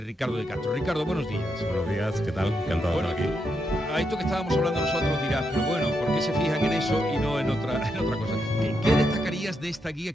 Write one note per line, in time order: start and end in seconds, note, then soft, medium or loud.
0.24 0.34 D2 soft
0.24 0.34 D3 soft
0.24 0.33 A3 soft
0.24 4.46 A3 soft
0.24 0.50 F#4 medium
0.24 0.33 F#4 soft
0.24 1.29 F#4 soft
0.24 0.51 F#4 soft
0.24 0.50 F#5 medium
0.51 0.61 D2 soft
0.51 0.61 D3 soft
0.51 0.61 A3 soft
0.51 0.61 F#4 soft
0.51 0.79 B4 medium
0.51 0.78 B5 medium
0.78 0.88 D2 soft
0.78 0.88 D3 soft
0.78 0.87 A3 soft
0.78 0.87 F#4 soft
0.78 1.19 A4 soft
0.78 1.19 A5 medium
1.05 1.14 D2 soft
1.05 1.14 D3 soft
1.05 1.14 A3 soft
1.05 1.13 F#4 soft
1.18 1.32 B4 medium
1.18 1.33 B4 soft
1.18 1.33 B5 medium
1.31 1.41 A1 soft
1.31 2.08 A2 medium
1.31 1.41 A2 soft
1.31 1.40 A3 soft
1.31 1.40 G4 soft
1.31 2.39 G4 soft
1.31 1.71 C#5 medium
1.31 1.72 C#5 medium
1.31 1.87 E5 soft
1.31 1.72 C#6 medium
1.59 1.68 A1 soft
1.59 1.67 A2 soft
1.59 1.67 A3 soft
1.59 1.67 G4 soft
1.71 1.78 B4 medium
1.71 1.86 B4 soft
1.71 1.85 B5 medium
1.83 1.95 A1 soft
1.83 1.95 A2 soft
1.83 1.94 A3 soft
1.83 1.94 G4 soft
1.83 2.11 A4 medium
1.83 1.94 A4 medium
1.83 2.39 C#5 soft
1.83 2.11 A5 medium
2.11 2.22 A1 medium
2.11 2.21 A2 soft
2.11 2.20 A3 soft
2.11 2.20 G4 soft
2.11 2.39 G4 medium
2.11 2.21 G4 medium
2.11 2.19 G5 medium
2.38 2.48 D2 medium
2.38 3.14 D3 medium
2.38 2.47 D3 medium
2.38 2.46 A3 medium
2.38 2.77 F#4 medium
2.38 2.47 F#4 medium
2.38 2.78 F#4 medium
2.38 4.50 F#4 soft
2.38 2.91 D5 medium
2.38 2.77 F#5 medium
2.66 2.75 D2 soft
2.66 2.74 D3 medium
2.66 2.74 A3 soft
2.66 2.74 F#4 soft
2.76 2.91 E4 medium
2.76 2.92 E4 medium
2.76 2.91 E5 medium
2.90 3.01 D2 medium
2.90 3.00 D3 medium
2.90 2.99 A3 soft
2.90 2.99 F#4 soft
2.90 3.17 F#4 medium
2.90 3.19 F#4 medium
2.90 3.46 E5 medium
2.90 3.18 F#5 medium
3.16 3.27 D2 medium
3.16 3.27 D3 soft
3.16 3.26 A3 soft
3.16 3.26 F#4 soft
3.16 3.44 G4 medium
3.16 3.26 G4 medium
3.16 3.37 G5 medium
3.37 3.44 B5 medium
3.44 3.53 D2 medium
3.44 3.52 D3 medium
3.44 3.54 A3 medium
3.44 3.53 F#4 medium
3.44 4.21 A4 medium
3.44 4.22 A4 medium
3.44 3.71 D5 medium
3.44 4.23 A5 medium
3.70 3.79 D2 medium
3.70 3.79 D3 medium
3.70 3.78 A3 medium
3.70 3.78 F#4 medium
3.70 3.98 E5 medium
3.96 4.06 D2 medium
3.96 4.06 D3 medium
3.96 4.05 A3 medium
3.96 4.05 F#4 medium
3.96 4.47 F#5 medium
4.23 4.31 D2 medium
4.23 4.31 D3 medium
4.23 4.31 A3 medium
4.23 4.31 F#4 medium
4.48 4.57 D2 medium
4.48 4.58 D3 medium
4.48 4.57 B3 medium
4.48 5.52 B3 medium
4.48 4.57 G4 medium
4.48 5.54 G4 medium
4.48 4.73 B4 medium
4.48 4.58 B4 medium
4.48 5.51 G5 medium
4.48 4.57 B5 medium
4.73 4.83 D2 medium
4.73 4.84 D3 medium
4.73 4.84 B3 medium
4.73 4.84 G4 medium
4.73 5.01 E5 medium
4.73 4.85 E5 medium
4.73 5.01 E6 medium
5.00 5.10 D2 medium
5.00 5.09 D3 medium
5.00 5.09 B3 medium
5.00 5.08 G4 medium
5.00 5.41 D5 medium
5.00 5.40 D6 medium
5.27 5.37 D2 medium
5.27 5.36 D3 medium
5.27 5.35 B3 medium
5.27 5.35 G4 medium
5.40 5.46 E5 medium
5.40 5.55 E5 medium
5.40 5.54 E6 medium
5.53 5.62 D2 medium
5.53 5.62 D3 medium
5.53 6.59 A3 medium
5.53 5.63 A3 medium
5.53 6.59 F#4 medium
5.53 5.63 F#4 medium
5.53 6.59 D5 medium
5.53 5.80 F#5 medium
5.53 5.79 F#6 medium
5.79 5.89 D2 medium
5.79 5.88 D3 medium
5.79 5.87 A3 medium
5.79 5.88 F#4 medium
5.79 5.94 D5 medium
5.79 5.95 D5 medium
5.79 5.93 D6 medium
5.93 5.99 A4 medium
5.93 6.08 A4 medium
5.93 5.98 A5 medium
6.05 6.15 D2 medium
6.05 6.15 D3 medium
6.05 6.14 A3 medium
6.05 6.14 F#4 medium
6.05 6.33 B4 medium
6.05 6.15 B4 medium
6.05 6.33 B5 medium
6.32 6.42 D2 medium
6.32 6.42 D3 medium
6.32 6.42 A3 medium
6.32 6.41 F#4 medium
6.32 6.60 A4 medium
6.32 6.43 A4 medium
6.32 6.60 A5 medium
6.60 6.69 A1 medium
6.60 6.69 A2 medium
6.60 7.39 A2 medium
6.60 6.69 G3 medium
6.60 8.57 G3 medium
6.60 6.68 E4 medium
6.60 8.57 E4 medium
6.60 6.87 D5 medium
6.60 6.69 D5 medium
6.60 7.18 F#5 medium
6.60 6.88 D6 medium
6.88 6.97 A1 medium
6.88 6.97 A2 medium
6.88 6.96 G3 medium
6.88 6.97 E4 medium
6.88 7.02 C#5 medium
6.88 6.94 C#5 medium
6.88 7.02 C#6 medium
7.00 7.07 B4 medium
7.00 7.16 B4 medium
7.00 7.15 B5 medium
7.15 7.24 A1 medium
7.15 7.23 A2 medium
7.15 7.24 G3 medium
7.15 7.24 E4 medium
7.15 7.21 A4 medium
7.15 7.43 A4 medium
7.15 7.98 E5 medium
7.15 7.23 A5 medium
7.42 7.52 A1 medium
7.42 7.51 A2 medium
7.42 7.52 G3 medium
7.42 7.52 E4 medium
7.42 7.70 G4 medium
7.42 7.51 G4 medium
7.42 7.70 G5 medium
7.70 7.79 A1 medium
7.70 7.77 A2 soft
7.70 7.79 A2 medium
7.70 7.78 G3 medium
7.70 7.78 E4 medium
7.70 7.76 A4 medium
7.70 7.98 A4 medium
7.70 7.98 A5 medium
7.78 7.86 A2 soft
7.87 7.94 A2 soft
7.96 8.07 A1 medium
7.96 8.01 A2 soft
7.96 8.07 A2 medium
7.96 8.07 E4 medium
7.96 8.27 B4 medium
7.96 8.05 B4 medium
7.96 8.27 B5 medium
8.00 8.09 A2 soft
8.00 8.08 G3 soft
8.10 8.18 A2 soft
8.19 8.25 A2 medium
8.26 8.36 A1 medium
8.26 8.33 A2 medium
8.26 8.36 A2 medium
8.26 8.36 G3 soft
8.26 8.36 E4 soft
8.26 8.84 C#5 medium
8.26 8.55 C#5 medium
8.26 8.84 C#6 medium
8.34 8.41 A2 medium
8.42 8.49 A2 medium
8.50 8.57 A2 medium
8.57 8.65 A1 medium
8.57 8.65 A2 medium
8.57 8.66 A2 medium
8.57 8.66 G3 soft
8.57 8.66 E4 soft
8.67 8.73 A2 medium
8.75 8.82 A2 medium
8.84 9.17 D2 medium
8.84 9.11 D3 medium
8.84 9.17 D3 medium
8.84 9.10 A3 medium
8.84 9.18 A3 medium
8.84 9.09 F#4 medium
8.84 9.10 F#4 medium
8.84 9.18 F#4 medium
8.84 9.16 D5 medium
8.84 9.17 D5 medium
8.84 9.17 D6 medium